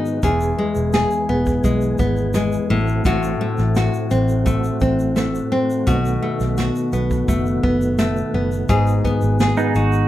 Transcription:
Already playing: nylon-string guitar G#2 B3 D#4 G#4, tonewheel organ D#3 G#3 B3 F#4
0.06 shaker
0.23 fingered electric bass E1, nylon-string guitar E2 G#4, tonewheel organ E3 G#3 B3 G#4, kick, shaker
0.41 shaker
0.58 nylon-string guitar G#3
0.75 fingered electric bass E1, shaker
0.93 nylon-string guitar G#4, snare, shaker
1.11 shaker
1.29 fingered electric bass E1, nylon-string guitar B3
1.46 kick, shaker
1.64 fingered electric bass B1, nylon-string guitar G#3, kick, shaker
1.81 shaker
1.98 fingered electric bass G#1, nylon-string guitar B3, kick, shaker
2.17 shaker
2.34 nylon-string guitar G#3, snare, shaker
2.52 shaker
2.70 fingered electric bass A1, nylon-string guitar A2, tonewheel organ A3 C4 F#4
2.88 shaker
3.05 fingered electric bass A1, nylon-string guitar A2 F#4, kick, shaker
3.23 shaker
3.41 nylon-string guitar A3
3.58 fingered electric bass A1, snare, shaker
3.75 nylon-string guitar F#4, snare, shaker
3.94 shaker
4.10 fingered electric bass A1, nylon-string guitar C4, shaker
4.29 shaker
4.46 nylon-string guitar A3, kick, shaker
4.64 shaker
4.80 fingered electric bass A1, nylon-string guitar C4, kick, shaker
4.99 shaker
5.16 nylon-string guitar A3, snare, shaker
5.35 shaker
5.52 nylon-string guitar C4
5.70 shaker
5.87 fingered electric bass B1, nylon-string guitar B2 F#4, tonewheel organ D#3 B3, kick, shaker
6.05 shaker
6.22 nylon-string guitar A3
6.40 fingered electric bass B1, snare, shaker
6.57 nylon-string guitar F#4, snare, shaker
6.76 shaker
6.93 fingered electric bass B1, nylon-string guitar B3, shaker
7.11 kick, shaker
7.28 fingered electric bass F#1, nylon-string guitar A3, kick, shaker
7.46 shaker
7.63 fingered electric bass F#1, nylon-string guitar B3, kick
7.81 shaker
7.98 nylon-string guitar A3, snare, shaker
8.16 shaker
8.34 fingered electric bass F#1, nylon-string guitar B3
8.52 shaker
8.69 fingered electric bass G#1, nylon-string guitar G#2 G#4, tonewheel organ G#3 F#4, kick, shaker
8.87 shaker
9.04 nylon-string guitar B3, kick, shaker
9.21 fingered electric bass G#1, shaker
9.39 nylon-string guitar G#4, snare, shaker
9.57 pedal steel guitar B3 D#4, shaker
9.75 fingered electric bass G#1, nylon-string guitar D#4, pedal steel guitar D#4 F#4, shaker
9.93 shaker

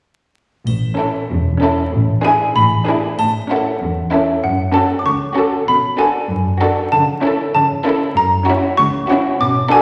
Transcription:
0.67 double bass section A1, cello section A2, triangle
0.98 viola section C#4, violin section E4 A4
1.30 double bass section E1, cello section E2
1.61 viola section C#4, violin section E4 A4
1.93 double bass section A1, cello section A2
2.24 viola section D4, violin section E4 G#4, xylophone G#5
2.55 double bass section A1, cello section A2, xylophone B5
2.86 viola section D4, violin section E4 G#4
3.19 cello section A2, xylophone A5, triangle
3.49 viola section C#4, violin section E4 A4, xylophone F#5
3.81 cello section E2
4.12 viola section C#4, violin section E4 A4, xylophone E5
4.43 cello section F#2, xylophone F#5
4.74 viola section C#4, violin section F#4 A4, xylophone A5
4.99 xylophone D6
5.06 cello section C#2, xylophone C#6
5.34 viola section C#4, violin section F#4 A4
5.68 cello section B2, xylophone B5
5.98 viola section D4, violin section F#4 A4, xylophone G#5
6.30 cello section F#2
6.61 viola section D4, violin section F#4 A4, xylophone F#5
6.92 cello section C#3, xylophone A5
7.23 viola section C#4, violin section E4 A4
7.55 cello section C#3, xylophone A5
7.85 viola section C#4, violin section E4 A4
8.17 cello section F#2, xylophone A#5
8.48 viola section C#4, violin section E4 F#4
8.77 cello section C#2, xylophone C#6
9.09 viola section C#4, violin section E4 F#4
9.41 cello section B2, xylophone D6
9.71 viola section D4, violin section F#4 A4, xylophone G#5

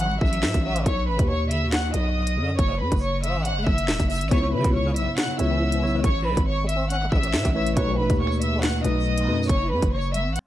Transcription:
Already playing: 808-style bass G#1, downlifter
0.00 violin section F#5 F#6, closed hi-hat
0.21 808-style bass A1, violin section E5 E6, kick
0.33 closed hi-hat
0.43 808-style bass A2, snare, clap
0.54 808-style bass A1, kick, closed hi-hat
0.64 violin section E5 E6
0.76 closed hi-hat
0.86 808-style bass B1, violin section C#5 C#6, kick, closed hi-hat
1.08 808-style bass A1, violin section B4 B5
1.19 808-style bass D#2, kick, closed hi-hat
1.29 violin section C#5 C#6
1.51 violin section E5 E6, closed hi-hat
1.72 violin section F#5 F#6, snare, clap, closed hi-hat
1.94 808-style bass B1, violin section D#5 D#6, closed hi-hat
2.27 closed hi-hat
2.37 808-style bass F#2
2.59 808-style bass F#1, violin section C#5 C#6, kick, closed hi-hat
2.80 808-style bass F#2, violin section B4 B5
2.92 808-style bass F#1, kick, closed hi-hat
3.02 violin section C#5 C#6
3.23 violin section E5 E6, closed hi-hat
3.35 808-style bass A1
3.45 violin section F#5 F#6, closed hi-hat
3.51 808-style bass F#1
3.67 808-style bass F#1, violin section E5 E6, kick
3.78 closed hi-hat
3.88 808-style bass E1, snare, clap
4.00 808-style bass F#1, kick, closed hi-hat
4.10 violin section E5 E6, open hi-hat
4.21 808-style bass A1, closed hi-hat
4.31 808-style bass C#2, tine electric piano C#3 B3 E4 C#5, violin section C#5 C#6, kick, closed hi-hat
4.53 808-style bass C#3, violin section B4 B5
4.64 808-style bass C#2, kick, closed hi-hat
4.75 violin section C#5 C#6
4.96 808-style bass B1, violin section E5 E6, closed hi-hat
5.18 violin section F#5 F#6, snare, clap, closed hi-hat
5.38 808-style bass C#2, tine electric piano C#3 B3 E4 C#5, violin section E5 E6, closed hi-hat
5.72 closed hi-hat
5.82 808-style bass B1, tine electric piano C#3 B3 E4 C#5
5.94 808-style bass C#2
6.04 808-style bass A1, violin section C#5 C#6, kick, closed hi-hat
6.26 808-style bass B1, violin section B4 B5
6.37 808-style bass G#1, kick, closed hi-hat
6.47 violin section C#5 C#6
6.69 violin section E5 E6, closed hi-hat
6.90 violin section F#5 F#6, closed hi-hat
7.12 808-style bass A1, violin section E5 E6, kick
7.23 closed hi-hat
7.34 808-style bass A2, snare, clap
7.45 808-style bass A1, kick, closed hi-hat
7.54 tine electric piano A3 E4 B4 C#5, violin section E5 E6
7.67 closed hi-hat
7.76 808-style bass B1, tine electric piano B2 A3 D#4 B4, violin section C#5 C#6, kick, closed hi-hat
7.98 808-style bass A1, violin section B4 B5
8.10 808-style bass D#2, kick, closed hi-hat
8.20 violin section C#5 C#6
8.41 violin section E5 E6, closed hi-hat
8.63 violin section F#5 F#6, snare, clap, closed hi-hat
8.84 808-style bass B1, tine electric piano B2 A3 D#4 B4, violin section D#5 D#6, closed hi-hat
9.18 closed hi-hat
9.27 808-style bass F#2, tine electric piano B2 A3 D#4 B4
9.49 808-style bass F#1, violin section C#5 C#6, kick, closed hi-hat
9.71 808-style bass F#2, violin section B4 B5
9.82 808-style bass F#1, kick, closed hi-hat
9.93 violin section C#5 C#6
10.14 violin section E5 E6, closed hi-hat
10.26 808-style bass A1
10.36 violin section F#5, closed hi-hat

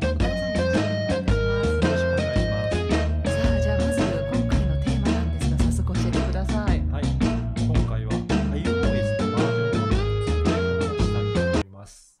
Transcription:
0.01 fingered electric bass D#2, clean electric guitar G#2 D#3, electric slide guitar C5, closed hi-hat
0.20 fingered electric bass F#2, clean electric guitar G#2 F3, electric slide guitar D#5, kick, closed hi-hat
0.55 fingered electric bass F2, clean electric guitar G#2 F3, electric slide guitar C5, closed hi-hat
0.73 clean electric guitar G#2 D#3, fingered electric bass G#2, snare, closed hi-hat
0.77 electric slide guitar D#5
1.09 fingered electric bass F#2, clean electric guitar G#2 D#3, electric slide guitar C5, closed hi-hat
1.28 fingered electric bass G#1, clean electric guitar G#2 D#3, electric slide guitar A#4, kick, closed hi-hat
1.63 fingered electric bass D#2, clean electric guitar G#2 D#3, closed hi-hat
1.82 fingered electric bass F2, clean electric guitar G#2 F3, electric slide guitar C5, snare, closed hi-hat
2.17 clean electric guitar G#2 D#3, electric slide guitar D#5, closed hi-hat
2.36 fingered electric bass G#2, clean electric guitar G#2 F3, kick, closed hi-hat
2.71 fingered electric bass F2, clean electric guitar G#2 F3, electric slide guitar G#4, closed hi-hat
2.89 fingered electric bass D#2, clean electric guitar G#2 D#3, electric slide guitar D#5, snare, closed hi-hat
3.25 fingered electric bass F1, clean electric guitar G#2 D#3, electric slide guitar C#5, snare, closed hi-hat
3.44 fingered electric bass D#1, clean electric guitar D#2 A#2, kick, closed hi-hat
3.79 clean electric guitar D#2 A#2, closed hi-hat
3.98 fingered electric bass G1, clean electric guitar D#2 C3, snare, closed hi-hat
4.33 fingered electric bass A#1, clean electric guitar D#2 A#2, closed hi-hat
4.51 fingered electric bass C#2, clean electric guitar D#2 C3, kick, snare, closed hi-hat
4.87 fingered electric bass C2, clean electric guitar D#2 C3, closed hi-hat
5.05 clean electric guitar D#2 A#2, fingered electric bass D#2, snare, closed hi-hat
5.41 fingered electric bass C#2, clean electric guitar D#2 A#2, closed hi-hat
5.59 fingered electric bass D#1, clean electric guitar D#2 A#2, kick, closed hi-hat
5.95 fingered electric bass A#1, clean electric guitar D#2 A#2, snare, closed hi-hat
6.12 fingered electric bass C2, clean electric guitar D#2 C3, snare, closed hi-hat
6.49 clean electric guitar D#2 A#2, closed hi-hat
6.67 clean electric guitar D#2 C3, fingered electric bass D#2, kick, closed hi-hat
7.02 fingered electric bass C2, clean electric guitar D#2 C3, closed hi-hat
7.21 fingered electric bass A#1, clean electric guitar D#2 A#2, kick, snare, closed hi-hat
7.56 fingered electric bass A1, clean electric guitar D#2 A#2, closed hi-hat
7.75 fingered electric bass A#1, clean electric guitar A#2 F3, kick, snare, closed hi-hat
8.10 clean electric guitar A#2 F3, closed hi-hat
8.29 fingered electric bass D2, clean electric guitar A#2 G3, snare, closed hi-hat
8.65 fingered electric bass F2, clean electric guitar A#2 F3, electric slide guitar A#4, closed hi-hat
8.83 fingered electric bass G#2, clean electric guitar A#2 G3, electric slide guitar C#5, kick, closed hi-hat
9.19 fingered electric bass G2, clean electric guitar A#2 G3, electric slide guitar A4, closed hi-hat
9.37 clean electric guitar A#2 F3, fingered electric bass A#2, electric slide guitar A#4, snare, closed hi-hat
9.73 fingered electric bass G#2, clean electric guitar A#2 F3, electric slide guitar A4, closed hi-hat
9.91 fingered electric bass G#1, clean electric guitar G#2 D#3, electric slide guitar G#4, kick, snare, closed hi-hat
10.27 fingered electric bass D#2, clean electric guitar G#2 D#3, closed hi-hat
10.45 fingered electric bass F2, clean electric guitar G#2 F3, electric slide guitar A#4, snare, closed hi-hat
10.81 clean electric guitar G#2 D#3, closed hi-hat
10.90 electric slide guitar G#4
10.99 clean electric guitar G#2 F3, fingered electric bass G#2, electric slide guitar G#4, kick, closed hi-hat
11.35 fingered electric bass F2, clean electric guitar G#2 F3, electric slide guitar C5, closed hi-hat
11.53 fingered electric bass D#2, clean electric guitar G#2 D#3, electric slide guitar G#4, snare, closed hi-hat

